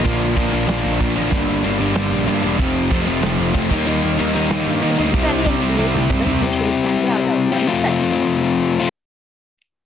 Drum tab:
CC |x-x-x-x-|x-x-x-x-|x-x-x-xx|x-x-x-x-|
SD |----o---|----o---|----o---|----o---|
T1 |--------|--------|--------|--------|
T2 |--------|--------|--------|--------|
FT |--------|--------|--------|--------|
BD |o-o---o-|o-------|o-o---oo|--------|

CC |x-x-----|--------|--------|
SD |----o---|--------|--------|
T1 |-----o--|--------|--------|
T2 |------o-|--------|--------|
FT |-------o|--------|--------|
BD |o-o---o-|--------|--------|